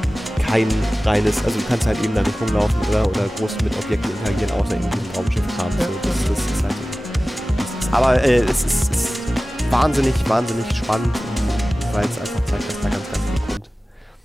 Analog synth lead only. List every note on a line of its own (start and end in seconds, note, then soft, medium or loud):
0.26 0.36 C4 medium
0.38 0.46 G#3 loud
0.48 0.81 F#3 medium
0.82 0.91 F#3 loud
1.05 1.13 G#3 medium
1.15 1.25 G#3 medium
1.27 1.36 G#4 loud
1.59 1.65 F#4 loud
1.82 2.25 A#3 medium
2.26 2.47 C#4 loud
2.48 2.54 D#4 medium
2.60 2.69 G#3 loud
2.70 2.81 F4 medium
2.82 2.91 G#4 loud
2.92 3.36 C#4 medium
3.49 3.57 G#3 loud
3.81 3.92 C#4 medium
3.93 4.02 A#3 loud
4.04 4.36 G#3 medium
4.38 4.46 G#3 loud
4.60 4.69 A#3 medium
5.15 5.25 A#3 medium
5.37 5.80 G#3 medium
5.81 6.03 C4 loud
6.04 6.10 C4 medium
6.15 6.24 F#3 loud
6.26 6.36 D#4 medium
6.38 6.46 F#4 loud
6.48 6.92 C4 medium
7.04 7.13 F#3 loud
7.37 7.48 C4 medium
7.49 7.58 G#3 loud
7.59 7.92 F#3 medium
7.94 8.02 F#3 loud
8.16 8.24 G#3 medium
8.71 8.80 G#3 medium
8.93 9.36 A#3 medium
9.37 9.58 C#4 loud
9.60 9.65 D#4 medium
9.71 9.80 G#3 loud
9.82 9.92 F4 medium
9.93 10.02 G#4 loud
10.04 10.47 C#4 medium
10.60 10.69 G#3 loud
10.93 11.03 C#4 medium
11.04 11.13 A#3 loud
11.15 11.48 G#3 medium
11.49 11.58 G#3 loud
11.71 11.80 A#3 medium
12.26 12.36 A#3 medium
12.48 12.91 G#3 medium
12.92 13.14 C4 loud
13.15 13.21 C4 medium
13.27 13.35 F#3 loud
13.37 13.48 D#4 medium
13.49 13.57 F#4 loud